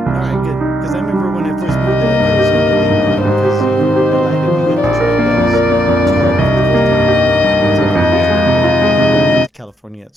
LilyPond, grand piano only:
\new Staff \with { instrumentName = "Grand piano" } { \clef bass \time 3/4 \key c \minor \tempo 4 = 114 c,8 g8 ees'8 d'8 g8 ees'8 | \tuplet 3/2 { c,8 g'8 bes8 g,8 g'8 bes8 g,8 aes,8 g,8 } | \tuplet 3/2 { aes,8 g'8 c'8 ees8 g'8 c'8 ees8 f8 ees8 } | \tuplet 3/2 { bes,,8 bes'8 bes8 f,8 bes'8 bes8 f,8 g,8 f,8 } |
\tuplet 3/2 { c,8 g'8 bes8 g,8 g'8 bes8 g,8 aes,8 g,8 } | \tuplet 3/2 { f,8 f'8 aes8 c8 f'8 aes8 c8 d8 c8 } | }